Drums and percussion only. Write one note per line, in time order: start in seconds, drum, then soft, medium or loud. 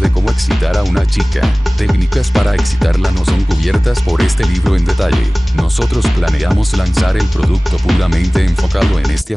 0.04 kick loud
0.04 cross-stick medium
0.04 closed hi-hat medium
0.04 ride loud
0.04 shaker soft
0.16 closed hi-hat medium
0.16 ride soft
0.28 cross-stick loud
0.28 open hi-hat loud
0.28 ride medium
0.28 shaker medium
0.40 open hi-hat medium
0.40 shaker soft
0.51 kick loud
0.51 cross-stick loud
0.51 snare loud
0.51 closed hi-hat medium
0.51 ride medium
0.51 shaker soft
0.63 closed hi-hat medium
0.74 cross-stick medium
0.74 open hi-hat loud
0.74 ride medium
0.74 shaker medium
0.86 closed hi-hat medium
0.86 shaker soft
0.97 kick loud
0.97 cross-stick loud
0.97 closed hi-hat medium
0.97 ride medium
0.97 shaker soft
1.09 closed hi-hat medium
1.09 shaker soft
1.19 cross-stick medium
1.19 open hi-hat loud
1.19 ride medium
1.19 shaker medium
1.32 closed hi-hat medium
1.32 ride soft
1.32 shaker soft
1.42 kick loud
1.42 cross-stick medium
1.42 snare loud
1.42 closed hi-hat medium
1.42 ride medium
1.42 shaker soft
1.55 closed hi-hat medium
1.66 cross-stick loud
1.66 open hi-hat loud
1.66 ride medium
1.66 shaker medium
1.78 closed hi-hat medium
1.78 shaker soft
1.89 kick loud
1.89 cross-stick loud
1.89 closed hi-hat medium
1.89 ride medium
1.89 shaker soft
2.01 closed hi-hat medium
2.01 shaker soft
2.12 cross-stick medium
2.12 open hi-hat loud
2.12 ride medium
2.12 shaker medium
2.24 open hi-hat medium
2.24 shaker soft
2.35 kick loud
2.35 cross-stick medium
2.35 snare loud
2.35 closed hi-hat medium
2.35 ride medium
2.35 shaker soft
2.47 closed hi-hat medium
2.58 cross-stick loud
2.58 snare medium
2.58 open hi-hat loud
2.58 ride medium
2.58 shaker medium
2.70 closed hi-hat medium
2.70 ride soft
2.70 shaker soft
2.81 kick loud
2.81 cross-stick medium
2.81 closed hi-hat medium
2.81 ride medium
2.81 shaker soft
2.94 closed hi-hat medium
2.94 shaker soft
3.04 cross-stick loud
3.04 snare medium
3.04 open hi-hat loud
3.04 ride medium
3.04 shaker medium
3.17 closed hi-hat medium
3.17 shaker soft
3.28 kick loud
3.28 cross-stick medium
3.28 snare loud
3.28 closed hi-hat medium
3.28 ride medium
3.28 shaker soft
3.40 closed hi-hat medium
3.51 cross-stick medium
3.51 open hi-hat loud
3.51 open hi-hat medium
3.51 shaker medium
3.62 closed hi-hat medium
3.62 ride soft
3.62 shaker soft
3.74 kick loud
3.74 cross-stick loud
3.74 closed hi-hat medium
3.74 ride loud
3.74 shaker soft
3.86 closed hi-hat medium
3.86 ride soft
3.97 cross-stick medium
3.97 open hi-hat loud
3.97 ride medium
3.97 shaker medium
4.09 open hi-hat medium
4.09 shaker soft
4.20 kick loud
4.20 cross-stick loud
4.20 snare loud
4.20 closed hi-hat medium
4.20 ride medium
4.20 shaker soft
4.32 closed hi-hat medium
4.43 cross-stick loud
4.43 open hi-hat loud
4.43 ride medium
4.43 shaker medium
4.55 closed hi-hat medium
4.55 shaker soft
4.66 kick loud
4.66 cross-stick medium
4.66 closed hi-hat medium
4.66 ride medium
4.66 shaker soft
4.78 closed hi-hat medium
4.78 shaker soft
4.89 cross-stick loud
4.89 open hi-hat loud
4.89 ride medium
4.89 shaker medium
5.01 closed hi-hat medium
5.01 ride soft
5.01 shaker soft
5.12 kick loud
5.12 cross-stick loud
5.12 snare loud
5.12 closed hi-hat medium
5.12 ride medium
5.12 shaker soft
5.24 closed hi-hat medium
5.35 cross-stick medium
5.35 open hi-hat loud
5.35 ride medium
5.35 shaker medium
5.47 closed hi-hat medium
5.47 shaker soft
5.58 kick loud
5.58 cross-stick loud
5.58 closed hi-hat medium
5.58 ride medium
5.58 shaker soft
5.70 closed hi-hat medium
5.82 cross-stick medium
5.82 open hi-hat loud
5.82 ride medium
5.82 shaker medium
5.93 open hi-hat medium
5.93 shaker soft
6.04 kick loud
6.04 cross-stick medium
6.04 snare loud
6.04 closed hi-hat medium
6.04 ride medium
6.04 shaker soft
6.17 closed hi-hat medium
6.28 cross-stick medium
6.28 open hi-hat loud
6.28 ride medium
6.28 shaker medium
6.40 closed hi-hat medium
6.40 ride soft
6.40 shaker soft
6.51 kick loud
6.51 cross-stick medium
6.51 closed hi-hat medium
6.51 ride medium
6.51 shaker soft
6.63 closed hi-hat medium
6.63 shaker soft
6.73 cross-stick medium
6.73 snare medium
6.73 open hi-hat loud
6.73 ride medium
6.73 shaker medium
6.86 closed hi-hat medium
6.86 shaker soft
6.97 kick loud
6.97 cross-stick medium
6.97 snare loud
6.97 closed hi-hat medium
6.97 ride medium
6.97 shaker soft
7.09 closed hi-hat medium
7.20 cross-stick medium
7.20 open hi-hat loud
7.20 open hi-hat medium
7.20 shaker medium
7.32 closed hi-hat medium
7.32 ride soft
7.32 shaker soft
7.43 kick loud
7.43 cross-stick medium
7.43 closed hi-hat medium
7.43 ride loud
7.43 shaker soft
7.54 closed hi-hat medium
7.54 ride soft
7.66 cross-stick medium
7.66 open hi-hat loud
7.66 ride medium
7.66 shaker medium
7.78 open hi-hat medium
7.78 shaker soft
7.89 kick loud
7.89 cross-stick medium
7.89 snare loud
7.89 closed hi-hat medium
7.89 ride medium
7.89 shaker soft
8.01 closed hi-hat medium
8.12 cross-stick medium
8.12 open hi-hat loud
8.12 ride medium
8.12 shaker medium
8.24 closed hi-hat medium
8.24 shaker soft
8.35 kick loud
8.35 cross-stick medium
8.35 closed hi-hat medium
8.35 ride medium
8.35 shaker soft
8.47 closed hi-hat medium
8.47 shaker soft
8.58 cross-stick medium
8.58 open hi-hat loud
8.58 ride medium
8.58 shaker medium
8.70 closed hi-hat medium
8.70 ride soft
8.70 shaker soft
8.81 kick loud
8.81 cross-stick medium
8.81 snare loud
8.81 closed hi-hat medium
8.81 ride medium
8.81 shaker soft
8.94 closed hi-hat medium
9.05 cross-stick medium
9.05 open hi-hat loud
9.05 ride medium
9.05 shaker medium
9.17 closed hi-hat medium
9.17 shaker soft